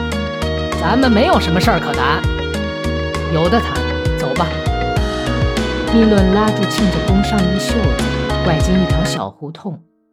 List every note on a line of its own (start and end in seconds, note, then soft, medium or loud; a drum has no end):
0.00 0.25 D#2 medium
0.00 0.68 D#3 medium
0.00 0.38 A#3 medium
0.00 0.39 D#4 medium
0.00 0.39 F#4 medium
0.00 0.39 A#4 medium
0.12 0.23 G#3 medium
0.12 0.42 C#5 medium
0.12 closed hi-hat medium
0.41 0.64 D#2 medium
0.41 0.70 A#3 medium
0.41 0.53 A#3 medium
0.41 0.70 D#4 medium
0.41 0.71 F#4 medium
0.41 0.71 A#4 medium
0.41 0.73 D#5 medium
0.41 closed hi-hat medium
0.58 muted clean electric guitar stroke soft
0.72 0.94 D#2 medium
0.72 1.01 A#3 medium
0.72 0.84 C#4 medium
0.72 1.01 D#4 medium
0.72 1.01 F#4 medium
0.72 1.01 A#4 medium
0.72 1.04 D#5 medium
0.72 cross-stick loud
0.72 closed hi-hat medium
0.87 muted clean electric guitar stroke soft
1.02 1.24 D#2 medium
1.02 1.31 A#3 medium
1.02 1.31 D#4 medium
1.02 1.31 F#4 medium
1.02 1.32 G#4 medium
1.02 1.33 A#4 medium
1.02 closed hi-hat medium
1.18 1.29 C#4 medium
1.32 1.54 D#2 loud
1.32 1.61 A#3 medium
1.32 1.61 D#4 medium
1.32 1.62 F#4 medium
1.32 1.62 A#4 medium
1.32 1.63 A#4 medium
1.32 closed hi-hat medium
1.48 1.60 D#4 medium
1.63 1.85 D#3 medium
1.63 1.92 A#3 medium
1.63 1.92 D#4 medium
1.63 1.92 F#4 medium
1.63 1.92 A#4 medium
1.63 2.57 A#4 medium
1.63 muted clean electric guitar stroke soft
1.63 kick medium
1.63 closed hi-hat medium
1.78 1.90 C#4 medium
1.93 2.15 D#2 medium
1.93 2.22 A#3 medium
1.93 2.22 D#4 medium
1.93 2.22 F#4 medium
1.93 2.23 A#4 medium
1.93 cross-stick medium
1.93 closed hi-hat medium
2.09 2.20 D#4 medium
2.23 2.67 D#2 medium
2.23 3.11 D#3 medium
2.23 2.81 B3 medium
2.23 2.81 D#4 medium
2.23 2.81 F#4 medium
2.23 2.82 G#4 medium
2.23 muted clean electric guitar stroke soft
2.23 kick loud
2.23 closed hi-hat medium
2.39 2.50 C#4 medium
2.54 2.66 G#3 medium
2.54 3.79 C#5 medium
2.54 closed hi-hat medium
2.84 3.06 D#2 medium
2.84 2.96 A#3 medium
2.84 3.13 B3 medium
2.84 3.13 D#4 medium
2.84 3.13 F#4 medium
2.84 3.13 A#4 medium
2.84 closed hi-hat medium
2.99 muted clean electric guitar stroke soft
3.14 3.36 D#2 medium
3.14 3.43 B3 medium
3.14 3.26 B3 medium
3.14 3.43 D#4 medium
3.14 3.43 F#4 medium
3.14 3.44 G#4 medium
3.14 cross-stick loud
3.14 closed hi-hat medium
3.29 muted clean electric guitar stroke soft
3.44 3.67 D#2 medium
3.44 3.73 B3 medium
3.44 3.74 D#4 medium
3.44 3.74 F#4 medium
3.44 3.74 A#4 medium
3.44 closed hi-hat medium
3.60 3.72 B3 medium
3.75 3.97 D#2 medium
3.75 4.04 B3 medium
3.75 4.04 D#4 medium
3.75 4.04 F#4 medium
3.75 4.04 B4 loud
3.75 4.63 B4 medium
3.75 closed hi-hat medium
3.90 4.02 C#4 medium
4.05 4.27 D#3 medium
4.05 4.34 B3 medium
4.05 4.34 D#4 medium
4.05 4.34 F#4 medium
4.05 4.35 A#4 medium
4.05 muted clean electric guitar stroke soft
4.05 kick medium
4.05 closed hi-hat medium
4.20 4.32 B3 medium
4.35 4.57 D#2 medium
4.35 4.64 B3 medium
4.35 4.64 D#4 medium
4.35 4.65 F#4 medium
4.35 4.65 A#4 medium
4.35 4.67 D#5 medium
4.35 cross-stick loud
4.35 closed hi-hat medium
4.51 4.62 C#4 medium
4.66 4.88 A#1 medium
4.66 4.95 B3 medium
4.66 4.95 D#4 medium
4.66 4.95 F#4 medium
4.66 4.95 G#4 medium
4.66 4.98 F5 medium
4.66 muted clean electric guitar stroke soft
4.66 kick medium
4.66 closed hi-hat medium
4.81 4.93 B3 medium
4.96 5.18 B1 loud
4.96 5.83 B2 medium
4.96 7.07 D#3 medium
4.96 7.06 F#3 medium
4.96 5.08 G#3 medium
4.96 5.25 B3 medium
4.96 9.17 B3 medium
4.96 5.25 D#4 medium
4.96 7.06 F#4 medium
4.96 5.25 F#4 medium
4.96 9.17 G#4 medium
4.96 5.26 G#4 loud
4.96 5.27 D#5 loud
4.96 kick loud
4.96 closed hi-hat medium
4.96 crash medium
5.26 5.48 B1 loud
5.26 5.38 A#3 medium
5.26 5.55 B3 medium
5.26 5.55 D#4 medium
5.26 5.56 F#4 medium
5.26 5.56 A#4 medium
5.26 5.58 C#5 medium
5.26 closed hi-hat medium
5.42 muted clean electric guitar stroke soft
5.42 kick medium
5.57 5.79 B1 loud
5.57 5.86 B3 medium
5.57 5.69 B3 medium
5.57 5.86 D#4 medium
5.57 5.86 F#4 medium
5.57 5.86 G#4 medium
5.57 5.86 B4 medium
5.57 snare loud
5.57 closed hi-hat medium
5.57 tambourine medium
5.72 muted clean electric guitar stroke soft
5.87 6.09 B1 medium
5.87 6.16 B3 medium
5.87 6.16 D#4 medium
5.87 6.16 F#4 medium
5.87 6.17 G#4 loud
5.87 6.78 D#5 medium
5.87 closed hi-hat medium
6.02 6.14 B3 medium
6.17 6.39 B1 loud
6.17 6.46 B3 medium
6.17 6.46 D#4 medium
6.17 6.47 F#4 medium
6.17 6.47 G#4 medium
6.17 kick medium
6.17 closed hi-hat medium
6.33 6.44 D#4 medium
6.47 6.69 B2 medium
6.47 6.76 B3 medium
6.47 6.76 D#4 medium
6.47 6.77 F#4 medium
6.47 6.77 G#4 medium
6.47 muted clean electric guitar stroke soft
6.47 closed hi-hat medium
6.63 6.75 C#4 medium
6.63 closed hi-hat medium
6.78 7.00 B1 medium
6.78 7.07 B3 medium
6.78 7.07 D#4 medium
6.78 7.07 F#4 medium
6.78 7.07 B4 medium
6.78 7.10 D#5 medium
6.78 snare loud
6.78 closed hi-hat medium
6.78 tambourine medium
6.93 7.05 D#4 medium
7.08 7.52 C#2 medium
7.08 7.95 C#3 medium
7.08 9.17 C#3 medium
7.08 9.17 F3 medium
7.08 7.66 B3 medium
7.08 7.66 C#4 medium
7.08 7.15 E4 medium
7.08 9.17 F4 medium
7.08 7.66 G#4 medium
7.08 7.40 F5 loud
7.08 muted clean electric guitar stroke soft
7.08 kick loud
7.08 closed hi-hat medium
7.15 7.68 F4 medium
7.24 7.35 C#4 medium
7.38 7.50 G#3 medium
7.38 7.69 D#5 medium
7.38 closed hi-hat medium
7.68 7.91 C#2 loud
7.68 7.81 A#3 medium
7.68 7.97 B3 medium
7.68 7.97 C#4 medium
7.68 7.98 F4 medium
7.68 7.98 B4 medium
7.68 8.01 C#5 medium
7.68 closed hi-hat medium
7.84 muted clean electric guitar stroke soft
7.84 kick medium
7.98 8.21 C#2 medium
7.98 8.27 B3 medium
7.98 8.11 B3 medium
7.98 8.28 C#4 medium
7.98 8.28 F4 medium
7.98 8.28 G#4 medium
7.98 8.28 B4 medium
7.98 snare loud
7.98 closed hi-hat loud
7.98 tambourine medium
8.14 muted clean electric guitar stroke soft
8.29 8.51 C#2 medium
8.29 8.58 B3 medium
8.29 8.58 C#4 medium
8.29 8.58 F4 medium
8.29 8.58 G#4 loud
8.29 9.17 D#5 loud
8.29 closed hi-hat medium
8.45 8.56 B3 medium
8.59 8.82 C#2 loud
8.59 8.88 B3 medium
8.59 8.89 C#4 medium
8.59 8.89 F4 medium
8.59 8.89 G#4 medium
8.59 kick medium
8.59 closed hi-hat medium
8.75 8.87 C#4 medium
8.89 9.12 C#3 medium
8.89 9.17 B3 medium
8.89 9.17 C#4 medium
8.89 9.17 F4 medium
8.89 9.17 G#4 medium
8.89 muted clean electric guitar stroke soft
8.89 kick medium
8.89 closed hi-hat medium
9.05 9.17 B3 medium
9.05 closed hi-hat medium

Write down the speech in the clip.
咱们没有什么事儿可谈，有的谈，走吧。密论拉住亲家公上衣袖子，拐进一条小胡同，